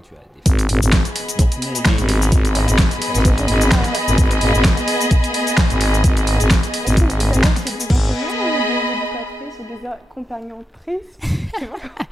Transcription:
0.46 G#1 B3, kick, closed hi-hat, shaker
0.59 closed hi-hat, shaker
0.69 G#1, open hi-hat
0.82 G#1, shaker
0.91 G#4, kick, snare, closed hi-hat, shaker
1.05 D#5 B5, closed hi-hat, shaker
1.16 open hi-hat
1.28 closed hi-hat, shaker
1.39 kick, closed hi-hat, shaker
1.52 closed hi-hat, shaker
1.62 open hi-hat
1.75 closed hi-hat, shaker
1.85 kick, snare, closed hi-hat, shaker
1.98 G#1, closed hi-hat, shaker
2.09 open hi-hat
2.22 shaker
2.32 G#1, kick, closed hi-hat, shaker
2.45 closed hi-hat, shaker
2.55 open hi-hat
2.68 G#1, closed hi-hat, shaker
2.78 kick, snare, closed hi-hat, shaker
2.91 closed hi-hat, shaker
3.02 open hi-hat
3.14 G#1, closed hi-hat, shaker
3.25 kick, closed hi-hat, shaker
3.38 closed hi-hat, shaker
3.48 G#1, open hi-hat
3.61 closed hi-hat, shaker
3.71 kick, snare, closed hi-hat, shaker
3.84 snare, closed hi-hat, shaker
3.95 open hi-hat
4.08 G#1, shaker
4.18 G#1, kick, closed hi-hat, shaker
4.31 closed hi-hat, shaker
4.41 G#1, open hi-hat
4.54 G#1, shaker
4.64 kick, snare, closed hi-hat, shaker
4.77 closed hi-hat, shaker
4.88 open hi-hat
5.01 closed hi-hat, shaker
5.11 kick, closed hi-hat, shaker
5.24 closed hi-hat, shaker
5.34 open hi-hat
5.47 closed hi-hat, shaker
5.57 kick, snare, closed hi-hat, shaker
5.70 G#1, closed hi-hat, shaker
5.81 open hi-hat
5.94 shaker
6.04 G#1, kick, closed hi-hat, shaker
6.17 closed hi-hat, shaker
6.27 open hi-hat
6.40 G#1, closed hi-hat, shaker
6.50 kick, snare, closed hi-hat, shaker
6.63 closed hi-hat, shaker
6.74 open hi-hat
6.87 G#1, closed hi-hat, shaker
6.97 kick, closed hi-hat, shaker
7.10 closed hi-hat, shaker
7.20 open hi-hat
7.33 G#1, closed hi-hat, shaker
7.43 kick, snare, closed hi-hat, shaker
7.56 snare, closed hi-hat, shaker
7.67 open hi-hat
7.80 shaker
7.90 G#1 B3, kick, crash
7.98 G#4
8.05 D#5
8.11 B5

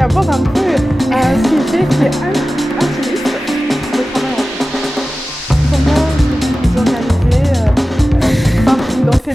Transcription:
Already playing: F2 A3 D4 F4 C5, riser
0.00 kick
0.10 D3, kick, closed hi-hat
0.22 closed hi-hat, high bongo, high conga
0.32 closed hi-hat
0.45 kick, high bongo
0.55 snare, closed hi-hat
0.67 snare, high conga
0.77 D4, kick, closed hi-hat, high bongo
0.91 kick
0.99 C4, closed hi-hat, high bongo, high conga
1.22 A1 F3, closed hi-hat
1.35 A3, high bongo, high conga
1.44 snare, closed hi-hat
1.57 snare, high bongo
1.67 closed hi-hat, high conga, low conga
1.80 D3
1.89 D2 D3, snare, closed hi-hat, high bongo
2.03 high conga
2.12 closed hi-hat, high bongo
2.34 snare, closed hi-hat
2.48 closed hi-hat, high bongo, high conga
2.58 D4, closed hi-hat
2.71 high bongo
2.80 D3, snare, closed hi-hat, high conga
3.03 closed hi-hat, high bongo
3.15 closed hi-hat, high conga
3.25 snare, closed hi-hat, high bongo
3.47 D4, closed hi-hat, high conga, low conga
3.60 high bongo
3.70 D3, snare, closed hi-hat
3.83 closed hi-hat, high bongo, high conga
3.93 snare, closed hi-hat
4.15 D3, snare, closed hi-hat, high bongo
4.29 high conga
4.38 snare, closed hi-hat, high bongo
4.60 D3, snare, closed hi-hat, high conga
4.73 snare, high bongo
4.83 C2 D3, snare, closed hi-hat
4.96 snare, high bongo, high conga
5.06 D3
5.28 D3
5.50 D2 D3 A3 D4 F4 C5, kick, closed hi-hat, downlifter
5.64 high conga
5.73 closed hi-hat, high bongo
5.86 snare
5.95 snare, closed hi-hat, high bongo
6.09 closed hi-hat
6.19 D4, kick, closed hi-hat
6.32 high bongo
6.41 C4, closed hi-hat
6.54 high bongo
6.64 F3, kick, closed hi-hat, high conga
6.77 A3, closed hi-hat
6.86 snare, closed hi-hat, high bongo
7.00 snare
7.09 F2, closed hi-hat, high bongo, low conga
7.22 D3, kick
7.31 D3, kick, closed hi-hat
7.44 closed hi-hat, high bongo, high conga
7.54 closed hi-hat
7.67 kick, high bongo
7.77 snare, closed hi-hat
7.90 snare
7.98 D4, kick, closed hi-hat, high bongo
8.12 kick
8.22 C4, closed hi-hat, high bongo
8.44 A1 F3, closed hi-hat, high conga
8.57 A3, high bongo
8.67 snare, closed hi-hat
8.79 snare, high bongo
8.89 closed hi-hat, low conga
9.03 D3
9.12 D2 D3, kick, closed hi-hat, high bongo

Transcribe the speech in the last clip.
aborde un peu un sujet qui est in- intimiste, le travail en couple. Comment vous vous, vous organisez euh, euh, Pas vous lancez